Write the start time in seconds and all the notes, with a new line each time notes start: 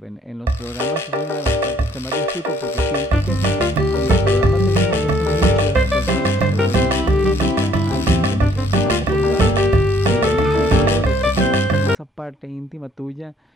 0.47 bombo low, bombo rim, long guiro
0.80 D4 G4 A#4, bombo rim, short guiro
0.96 bombo rim, short guiro
1.12 D4 G4 A#4, bombo rim, long guiro
1.29 D4 G4 A#4
1.45 D4 G4 A#4, bombo low, bombo rim, short guiro
1.62 bombo rim, short guiro
1.79 bombo low, bombo rim, long guiro
2.12 D4 G4 A#4, bombo rim, short guiro
2.28 bombo rim, short guiro
2.45 D4 G4 A#4, bombo rim, long guiro
2.62 D4 G4 A#4
2.78 D4 G4 A#4, bombo low, bombo rim, short guiro
2.94 bombo rim, short guiro
3.11 G1 D4, bombo low, bombo rim, long guiro
3.27 C4, high conga
3.42 D4 G4 A#4, bombo rim, high conga, short guiro
3.60 D2 F4, bombo rim, short guiro
3.76 D2 G4, bombo rim, low conga, long guiro
3.93 D4 G4 A#4
4.09 G1 D4 G4 A4 A#4, bombo low, bombo rim, high conga, short guiro
4.26 G4, bombo rim, short guiro
4.43 G1, bombo low, bombo rim, low conga, long guiro
4.60 high conga
4.76 D4 G4 A#4, bombo rim, high conga, short guiro
4.92 D2 A4, bombo rim, short guiro
5.08 D2, bombo rim, low conga, long guiro
5.26 D4 G4 A#4
5.41 G1 D4 G4 A#4, bombo low, bombo rim, high conga, low conga, short guiro
5.58 bombo rim, short guiro
5.75 C2 C5, bombo low, bombo rim, long guiro
5.92 D5
6.08 C4 E4 G4 C5, bombo rim, high conga, short guiro
6.25 G2, bombo rim, short guiro
6.41 G2 C5, bombo rim, low conga, long guiro
6.58 C4 E4 G4 A#4
6.74 C2 C4 E4 G4 C5, bombo low, bombo rim, high conga, short guiro
6.91 E4, bombo rim, short guiro
7.07 C2 G4, bombo low, bombo rim, low conga, long guiro
7.24 G4, high conga
7.40 C4 E4 G4, bombo rim, high conga, short guiro
7.57 G2, bombo rim, short guiro
7.73 G2 E4, bombo rim, low conga, long guiro
7.90 D2 C4 E4 G4
8.07 E2 C4 E4 G4, bombo low, bombo rim, high conga, short guiro
8.23 G2, bombo rim, short guiro
8.40 G1 D4, bombo low, bombo rim, long guiro
8.57 C4
8.73 A#3 D4 G4, bombo rim, high conga, short guiro
8.90 D2 F4, bombo rim, short guiro
9.06 D2 G4, bombo rim, low conga, long guiro
9.23 A#3 D4 G4
9.39 G1 A#3 D4 G4 A4, bombo low, bombo rim, high conga, short guiro
9.56 G4, bombo rim, short guiro
9.73 G1, bombo low, bombo rim, low conga, long guiro
10.05 A#3 D4 G4 A#4, bombo rim, high conga, short guiro
10.22 D2 A4, bombo rim, short guiro
10.38 D2, bombo rim, low conga, long guiro
10.54 A#3 D4 E4
10.71 G1 A#3 D4 G4, bombo low, bombo rim, high conga, low conga, short guiro
10.87 bombo rim, short guiro
11.04 C2 C5, bombo low, bombo rim, long guiro
11.24 D5
11.37 C4 E4 G4 C5, bombo rim, high conga, short guiro
11.53 G2, bombo rim, short guiro
11.70 G2 C5, bombo rim, low conga, long guiro
11.86 C4 E4 G4 A#4